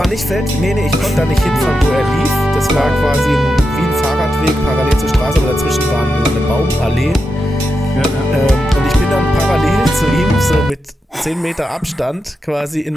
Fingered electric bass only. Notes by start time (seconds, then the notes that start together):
1.38 G1
1.81 G1
2.70 F#1
3.14 C#2
3.59 D2
4.92 D2
5.36 D2
6.26 C#2
6.70 E1
8.50 G1
8.94 G1
9.84 F#1
10.30 C#2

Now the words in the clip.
war nicht Feldweg, nee, nee, ich konnte da nicht hinfahren, wo er lief. Das war ah. quasi ein, wie ein Fahrradweg parallel zur Straße, aber dazwischen war so eine Baumallee. Ja, ja. Ähm, und ich bin dann parallel zu ihm, so mit 10 Meter Abstand, quasi in